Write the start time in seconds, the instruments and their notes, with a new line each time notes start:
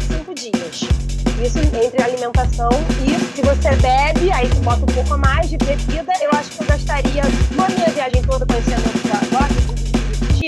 Already playing: 808-style bass F#1
0.00 closed hi-hat
0.10 snare
0.37 closed hi-hat
0.53 snare, closed hi-hat
0.64 closed hi-hat
0.72 closed hi-hat
0.82 snare
0.90 808-style bass F#1, kick, closed hi-hat
1.00 closed hi-hat
1.09 closed hi-hat
1.18 closed hi-hat
1.26 snare, closed hi-hat
1.44 closed hi-hat
1.55 snare
1.63 kick, closed hi-hat
1.72 snare
1.82 closed hi-hat
1.98 snare, closed hi-hat
2.08 closed hi-hat
2.17 closed hi-hat
2.35 808-style bass F#1, kick, closed hi-hat
2.44 kick
2.53 closed hi-hat
2.71 snare, closed hi-hat
2.80 snare
2.89 snare, closed hi-hat
2.99 closed hi-hat
3.07 snare, closed hi-hat
3.12 snare, closed hi-hat
3.17 snare, closed hi-hat
3.21 snare, closed hi-hat
3.26 closed hi-hat
3.36 closed hi-hat
3.43 808-style bass C#2, snare, closed hi-hat
3.53 closed hi-hat
3.62 closed hi-hat
3.71 808-style bass C#2, snare
3.79 808-style bass F#1, kick, closed hi-hat
3.89 closed hi-hat
3.98 closed hi-hat
4.07 closed hi-hat
4.16 snare, closed hi-hat
4.33 closed hi-hat
4.43 snare
4.52 808-style bass F#2, kick, closed hi-hat
4.61 snare
4.70 808-style bass C#2, closed hi-hat
4.88 snare, closed hi-hat
4.97 closed hi-hat
5.06 closed hi-hat
5.24 808-style bass F#1, kick, closed hi-hat
5.33 kick
5.43 closed hi-hat
5.60 snare, closed hi-hat
5.70 snare
5.79 closed hi-hat
5.88 snare
6.14 closed hi-hat
6.32 snare, closed hi-hat
6.42 closed hi-hat
6.51 closed hi-hat
6.60 snare
6.69 808-style bass F#1, kick, closed hi-hat
6.79 closed hi-hat
6.87 closed hi-hat
6.97 closed hi-hat
7.05 snare, closed hi-hat
7.23 snare, closed hi-hat
7.28 snare, closed hi-hat
7.33 snare, closed hi-hat
7.41 kick, closed hi-hat
7.51 snare
7.58 snare, closed hi-hat
7.68 snare, closed hi-hat
7.77 snare, closed hi-hat
7.87 snare, closed hi-hat
7.96 closed hi-hat
8.14 808-style bass F#1, kick, closed hi-hat
8.23 kick
8.31 closed hi-hat
8.49 snare, closed hi-hat
8.59 snare
8.67 snare, closed hi-hat
8.77 snare, closed hi-hat
8.85 snare, closed hi-hat
8.95 snare, closed hi-hat
9.04 snare, closed hi-hat
9.13 snare, closed hi-hat
9.22 snare, closed hi-hat
9.32 snare, closed hi-hat
9.40 808-style bass F#1, snare, closed hi-hat
9.49 808-style bass E1, snare, closed hi-hat
9.58 808-style bass F#1, kick, closed hi-hat
9.67 closed hi-hat
9.77 closed hi-hat
9.85 closed hi-hat
9.94 snare, closed hi-hat
10.13 closed hi-hat
10.21 snare
10.30 808-style bass F#2, kick, closed hi-hat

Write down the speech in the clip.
cinco dias. Isso entre alimentação e se você bebe, aí tu bota um pouco a mais de bebida. Eu acho que eu gastaria, na minha viagem toda, conhecendo eu que gosto do- dos biricuti,